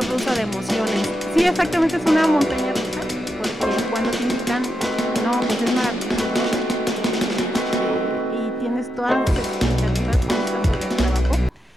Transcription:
Already playing: felt piano G3 D4 E4 F#4 B4
0.01 detuned saw bass B1, kick, snare, closed hi-hat, ride
0.10 closed hi-hat
0.18 snare, closed hi-hat, ride
0.27 cross-stick, snare, closed hi-hat, ride
0.31 snare, ride
0.35 kick, closed hi-hat, ride
0.52 closed hi-hat, ride
0.68 felt piano G3 D4 E4 F#4 B4, kick, snare, closed hi-hat, ride
0.87 snare, closed hi-hat, ride
0.96 snare, ride
1.01 detuned saw bass E1, felt piano G3 D4 E4, kick, closed hi-hat, ride
1.05 felt piano F#4 B4
1.14 ride
1.21 closed hi-hat, ride
1.38 detuned saw bass B1, kick, snare, closed hi-hat, ride
1.48 closed hi-hat
1.56 closed hi-hat, ride
1.65 cross-stick, closed hi-hat
1.73 kick, closed hi-hat, ride
1.82 ride
1.89 closed hi-hat, ride
2.06 felt piano G3 D4 E4 F#4 B4, kick, snare, closed hi-hat, ride
2.17 snare
2.23 cross-stick, closed hi-hat, ride
2.38 detuned saw bass E1, felt piano G3 D4 E4, kick, closed hi-hat, ride
2.43 felt piano F#4 B4
2.50 cross-stick
2.58 closed hi-hat, ride
2.75 detuned saw bass B1, kick, snare, closed hi-hat, ride
2.85 closed hi-hat
2.93 closed hi-hat, ride
3.02 cross-stick, closed hi-hat
3.09 kick, closed hi-hat, ride
3.27 detuned saw bass G1, closed hi-hat, ride
3.44 kick, snare, closed hi-hat, ride
3.60 felt piano A3 C4 D#4 F#4 C5, closed hi-hat, ride
3.70 detuned saw bass B1, snare
3.76 detuned saw bass B1, felt piano A3 C4 D#4, kick, snare, closed hi-hat, ride
3.80 felt piano F#4 B4
3.87 ride
3.96 closed hi-hat, ride
4.05 snare
4.13 detuned saw bass F#1, kick, snare, closed hi-hat, ride
4.22 closed hi-hat
4.30 snare, closed hi-hat, ride
4.39 closed hi-hat
4.47 kick, snare, closed hi-hat, ride
4.56 ride
4.63 closed hi-hat, ride
4.80 felt piano A3 C4 D#4 F#4 B4, kick, snare, closed hi-hat, ride
4.90 snare
4.98 snare, closed hi-hat, ride
5.13 detuned saw bass B1, felt piano A3 C4 D#4, kick, snare, closed hi-hat, ride
5.17 felt piano F#4 B4
5.33 closed hi-hat, ride
5.42 snare
5.49 detuned saw bass F#1, kick, snare, closed hi-hat, ride
5.59 closed hi-hat
5.66 snare, closed hi-hat, ride
5.76 snare, closed hi-hat, ride
5.80 snare, ride
5.84 kick, snare, closed hi-hat, ride
6.01 closed hi-hat, ride
6.11 snare
6.17 felt piano A3 C4 D#4 F#4 B4, kick, snare, closed hi-hat, ride
6.35 snare, closed hi-hat, ride
6.44 snare, ride
6.50 detuned saw bass B1, felt piano A3 C4 D#4, kick, snare, closed hi-hat, ride
6.54 felt piano F#4 B4
6.61 ride
6.70 snare, closed hi-hat, ride
6.87 detuned saw bass F#1, kick, snare, closed hi-hat, ride
6.96 closed hi-hat
7.04 snare, closed hi-hat, ride
7.13 snare, closed hi-hat, ride
7.21 kick, snare, closed hi-hat, ride
7.30 snare, ride
7.38 snare, closed hi-hat, ride
7.54 felt piano A3 C4 D#4 F#4 B4, kick, snare, closed hi-hat, ride
7.65 snare
7.73 snare, closed hi-hat, ride
7.87 felt piano A3 C4 D#4
7.91 felt piano F#4 B4
9.08 felt piano A3 C4 D#4 F#4 C5
9.24 detuned saw bass E1, felt piano G3 D4 E4, kick, closed hi-hat, crash, ride
9.28 felt piano F#4 B4
9.36 cross-stick, ride
9.44 closed hi-hat, ride
9.53 closed hi-hat
9.61 detuned saw bass B1, snare, closed hi-hat, ride
9.71 closed hi-hat
9.78 closed hi-hat, ride
9.88 cross-stick
9.96 closed hi-hat, ride
10.05 ride
10.13 kick, closed hi-hat, ride
10.22 closed hi-hat
10.28 felt piano G3 D4 E4 F#4 B4, snare, closed hi-hat, ride
10.39 snare
10.47 closed hi-hat, ride
10.61 detuned saw bass E1, felt piano G3 D4 E4, kick, closed hi-hat, ride
10.66 felt piano F#4 B4
10.74 cross-stick
10.81 closed hi-hat, ride
10.91 snare, closed hi-hat
10.98 detuned saw bass B1, snare, closed hi-hat, ride
11.08 closed hi-hat
11.15 closed hi-hat, ride
11.25 cross-stick
11.33 closed hi-hat, ride

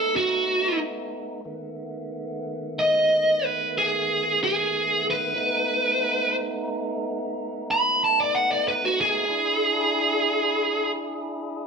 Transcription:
Already playing: tonewheel organ A3 B3 D#4, lead electric guitar A4
0.16 lead electric guitar F#4
1.45 tonewheel organ D#3 A3 B3
2.79 lead electric guitar D#5
3.44 lead electric guitar B4
3.78 lead electric guitar G#4
4.44 lead electric guitar G#4
5.10 lead electric guitar B4
5.35 tonewheel organ A3 B3 D#4
7.71 lead electric guitar B5
8.04 lead electric guitar A5
8.20 lead electric guitar D5
8.35 lead electric guitar F#5
8.51 lead electric guitar D5
8.68 lead electric guitar B4
8.85 lead electric guitar F#4
9.01 lead electric guitar G#4
9.28 tonewheel organ D4 E4 G#4

